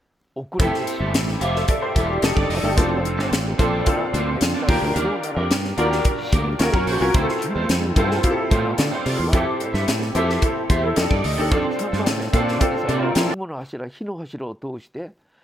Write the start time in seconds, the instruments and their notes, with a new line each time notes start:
0.59 fretless electric bass F1, grand piano C4 E4 G4 A4, clean electric guitar G4 A4 E5, kick, closed hi-hat
0.73 muted clean electric guitar stroke, snare
0.86 muted clean electric guitar stroke, closed hi-hat
1.00 fretless electric bass G1, clean electric guitar G4 A4 E5
1.13 fretless electric bass A1, muted clean electric guitar stroke, snare, closed hi-hat
1.27 muted clean electric guitar stroke, snare
1.41 fretless electric bass F1, clean electric guitar G4 A4 E5, grand piano C5 F5, closed hi-hat
1.54 clean electric guitar G4 A4 E5, grand piano A4 E5, snare
1.68 grand piano A4 D5, kick, closed hi-hat
1.81 grand piano G4 C5, muted clean electric guitar stroke
1.95 fretless electric bass E1, grand piano E4 A4, clean electric guitar G4 A4 E5, kick, closed hi-hat
2.08 grand piano D4 G4, muted clean electric guitar stroke
2.22 fretless electric bass F1, grand piano D4 D#4 G4 A4, muted clean electric guitar stroke, snare, closed hi-hat
2.35 fretless electric bass G1, clean electric guitar D#4 A4 D5, kick
2.49 fretless electric bass F1, clean electric guitar D#4 A4 D#5, open hi-hat
2.63 fretless electric bass G1, grand piano D4 D#4 G4 A4, muted clean electric guitar stroke
2.76 fretless electric bass F1, clean electric guitar C4 D4 A4, grand piano C4 D4 F4 A4, kick, closed hi-hat
2.90 muted clean electric guitar stroke
3.04 muted clean electric guitar stroke, closed hi-hat
3.17 fretless electric bass G1, clean electric guitar C4 D4 A4, snare
3.31 fretless electric bass A1, muted clean electric guitar stroke, snare, closed hi-hat
3.45 muted clean electric guitar stroke
3.58 fretless electric bass A#1, clean electric guitar C4 D4 A4, grand piano C4 D4 F4 A4, kick, closed hi-hat
3.72 clean electric guitar C4 D4 A4
3.86 grand piano C4 D4 F4 A4, kick, closed hi-hat
4.00 muted clean electric guitar stroke
4.13 fretless electric bass D2, clean electric guitar C4 D4 A4, closed hi-hat
4.27 muted clean electric guitar stroke
4.41 fretless electric bass F2, muted clean electric guitar stroke, snare, closed hi-hat
4.54 clean electric guitar C4 D4 A4
4.68 fretless electric bass D#2, clean electric guitar D4 G4 C5, grand piano D4 F4 G4 A#4, kick, open hi-hat
4.81 fretless electric bass D2, muted clean electric guitar stroke
4.95 fretless electric bass D#2, clean electric guitar D4 G4 A#4, closed hi-hat
5.09 muted clean electric guitar stroke
5.23 muted clean electric guitar stroke, closed hi-hat
5.36 fretless electric bass F2, clean electric guitar D4 G4 A#4
5.50 fretless electric bass G2, muted clean electric guitar stroke, snare, closed hi-hat
5.64 muted clean electric guitar stroke, snare
5.77 fretless electric bass D#2, clean electric guitar D4 G4 A#4, grand piano D4 F4 F#4 A#4, closed hi-hat
5.84 grand piano G4
5.91 clean electric guitar D4 G4 A#4, snare
6.05 kick, closed hi-hat
6.18 muted clean electric guitar stroke
6.32 fretless electric bass D2, clean electric guitar D4 G4 A#4, kick, closed hi-hat
6.45 muted clean electric guitar stroke
6.59 fretless electric bass D#2, grand piano C#4 F4 F#4 A#4, muted clean electric guitar stroke, snare, closed hi-hat
6.73 fretless electric bass F#2, clean electric guitar C#4 F#4 A#4, kick
6.86 fretless electric bass A#1, clean electric guitar C#4 F#4 C5, open hi-hat
7.00 fretless electric bass C2, grand piano C#4 F4 F#4 A#4, muted clean electric guitar stroke
7.14 fretless electric bass D2, grand piano C4 E4 F4 G4, clean electric guitar F4 A4 C5, kick, closed hi-hat
7.22 grand piano A4
7.28 muted clean electric guitar stroke, snare
7.42 muted clean electric guitar stroke, closed hi-hat
7.55 fretless electric bass E2, clean electric guitar F4 A4 C5
7.69 fretless electric bass F2, muted clean electric guitar stroke, snare, closed hi-hat
7.83 muted clean electric guitar stroke
7.96 fretless electric bass G2, grand piano C4 E4 F4 A4, clean electric guitar F4 A4 C5, kick, closed hi-hat
8.09 clean electric guitar F4 A4 C5, snare
8.23 grand piano C4 E4 F4 G4, kick, closed hi-hat
8.31 grand piano A4
8.37 muted clean electric guitar stroke
8.50 fretless electric bass A2, clean electric guitar F4 A4 C5, kick, closed hi-hat
8.64 muted clean electric guitar stroke
8.78 fretless electric bass D3, grand piano D5, muted clean electric guitar stroke, snare, closed hi-hat
8.92 clean electric guitar F4 A4 C5
9.05 fretless electric bass C3, clean electric guitar F4 A4 D5, open hi-hat
9.19 fretless electric bass E2, muted clean electric guitar stroke
9.32 fretless electric bass F2, grand piano C4 E4 G4 A4, clean electric guitar G4 A4 E5, kick, closed hi-hat
9.46 muted clean electric guitar stroke
9.60 muted clean electric guitar stroke, closed hi-hat
9.74 fretless electric bass G2, clean electric guitar G4 A4 E5, snare
9.87 fretless electric bass A2, muted clean electric guitar stroke, snare, closed hi-hat
10.01 muted clean electric guitar stroke, snare
10.15 fretless electric bass F2, grand piano C4 E4 G4 A4, clean electric guitar G4 A4 E5, closed hi-hat
10.28 clean electric guitar G4 A4 E5, snare
10.42 grand piano E4 A4, kick, closed hi-hat
10.56 muted clean electric guitar stroke
10.70 fretless electric bass E2, clean electric guitar G4 A4 E5, grand piano G4 C5, kick, closed hi-hat
10.83 grand piano E4 A4, muted clean electric guitar stroke
10.96 fretless electric bass F2, grand piano D4 D#4 G4 A4, muted clean electric guitar stroke, snare, closed hi-hat
11.10 fretless electric bass G2, clean electric guitar D#4 A4 D5, kick
11.24 fretless electric bass D2, clean electric guitar D#4 A4 D#5, open hi-hat
11.37 fretless electric bass D#2, grand piano D4 D#4 G4 A4, muted clean electric guitar stroke
11.51 fretless electric bass F2, grand piano C4 D4 F4 A4, clean electric guitar C4 D4 A4, kick, closed hi-hat
11.65 muted clean electric guitar stroke
11.79 muted clean electric guitar stroke, closed hi-hat
11.92 fretless electric bass G2, clean electric guitar C4 D4 A4, snare
12.06 fretless electric bass A2, muted clean electric guitar stroke, snare, closed hi-hat
12.20 muted clean electric guitar stroke, snare
12.33 fretless electric bass A#2, grand piano C4 D4 F4 A4, clean electric guitar C4 D4 A4, kick, closed hi-hat
12.47 clean electric guitar C4 D4 A4, snare
12.60 grand piano C4 D4 F4 A4, kick, closed hi-hat
12.74 muted clean electric guitar stroke
12.88 fretless electric bass C3, clean electric guitar C4 D4 A4, grand piano A4 D5, closed hi-hat
13.02 grand piano F4 A#4, muted clean electric guitar stroke
13.15 fretless electric bass F3, grand piano E4 A4, muted clean electric guitar stroke, snare, closed hi-hat
13.29 grand piano C4 F4, clean electric guitar C4 D4 A4